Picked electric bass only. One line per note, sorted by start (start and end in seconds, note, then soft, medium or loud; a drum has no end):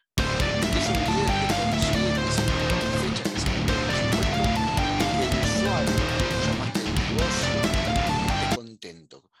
0.18 0.38 D1 loud
0.40 0.50 F1 medium
0.52 0.62 D1 medium
0.63 0.72 D1 medium
0.73 0.83 G1 medium
0.85 0.94 D1 medium
0.95 1.05 D1 medium
1.06 1.16 D1 medium
1.18 1.27 D1 medium
1.28 1.58 G1 medium
1.62 1.72 D1 medium
1.72 1.82 D1 medium
1.83 1.93 D1 medium
1.94 2.04 D1 loud
2.06 2.26 D1 medium
2.28 2.47 D1 medium
2.48 2.69 D#1 medium
2.70 2.80 A#1 loud
2.82 2.92 D1 medium
2.93 3.03 D1 medium
3.04 3.14 D1 medium
3.15 muted picked electric bass stroke soft
3.37 3.46 D1 medium
3.46 3.57 D1 loud
3.59 3.68 D1 medium
3.68 3.89 D1 loud
3.91 4.01 F1 loud
4.02 4.12 D1 medium
4.13 4.22 D1 medium
4.23 4.34 G1 medium
4.35 4.44 D1 medium
4.45 4.55 D1 loud
4.57 4.67 D1 medium
4.69 4.77 D1 medium
4.77 5.08 G1 medium
5.12 5.22 D1 medium
5.23 5.31 D1 medium
5.32 5.42 D1 loud
5.43 5.54 D1 medium
5.56 5.76 D1 medium
5.77 5.97 D1 medium
5.97 6.19 D#1 loud
6.20 6.30 A#1 medium
6.33 6.42 D1 medium
6.43 6.53 D1 medium
6.54 6.64 D1 medium
6.65 muted picked electric bass stroke soft
6.87 6.96 D1 medium
6.96 7.07 D1 loud
7.09 7.18 D1 medium
7.19 7.39 D1 loud
7.41 7.51 F1 loud
7.52 7.62 D1 medium
7.63 7.73 D1 medium
7.74 7.84 G1 medium
7.85 7.95 D1 medium
7.96 8.06 D1 medium
8.07 8.17 D1 medium
8.18 8.28 D1 medium
8.29 8.57 G1 medium